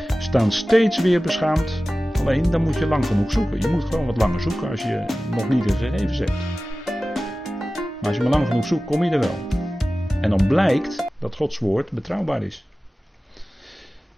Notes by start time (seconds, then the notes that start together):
0.09 F1 D#4 G5, kick, closed hi-hat, shaker
0.39 G#3 C4 D#4 G#4, snare, closed hi-hat
0.67 F4 F5, snare, closed hi-hat
0.97 D#4, snare, closed hi-hat, shaker
1.27 G#3 C4 D#4 G4 D#5, closed hi-hat
1.56 F1 D#4 A#4, kick, closed hi-hat, shaker
1.86 D4 G4, closed hi-hat, shaker
2.14 G1 A#3 D4 F4 G4, kick, closed hi-hat, shaker
2.44 G1, kick, closed hi-hat
2.69 G#4
2.73 D#4 G4, closed hi-hat
3.02 A#3 D4 F4 G4, snare, closed hi-hat, shaker
3.32 G1 G#4, kick, closed hi-hat
3.61 D4 A#4, closed hi-hat, shaker
3.90 C4, closed hi-hat, shaker
4.19 F1 D#4 F4, kick, closed hi-hat, shaker
4.50 G#3 C4 D#4 G4, snare, closed hi-hat, shaker
4.78 F4, snare, closed hi-hat
5.08 D#4, snare, closed hi-hat, shaker
5.33 G4
5.39 G#3 C4 D#4 G4, closed hi-hat, shaker
5.43 F4
5.51 D#4
5.61 F4
5.68 C2 D#4, kick, closed hi-hat, shaker
5.98 D4, closed hi-hat
6.27 F2 D#4, kick, crash
6.57 closed hi-hat
6.86 G#3 C4 D#4 F4 G4 D5, closed hi-hat
7.02 C5
7.16 D#4 G#4, snare, closed hi-hat
7.45 G#3 C4 D#4 G#4, closed hi-hat
7.61 G4
7.75 D#4 F4, closed hi-hat
8.04 D4 G#4, closed hi-hat
8.20 A#4
8.33 F3 G#3 C4 D#4 G4 C5, kick, closed hi-hat
8.51 F5
8.63 closed hi-hat
8.93 F4, closed hi-hat
9.23 G#3 C4 D#4 G4, snare, closed hi-hat
9.51 F3, kick, closed hi-hat
9.80 F2 D#4, kick, closed hi-hat
10.10 F2 D4, kick, closed hi-hat
10.39 G2 D4, kick, closed hi-hat
10.69 A#3 D4 F4 G4, closed hi-hat
10.99 F4 F5, closed hi-hat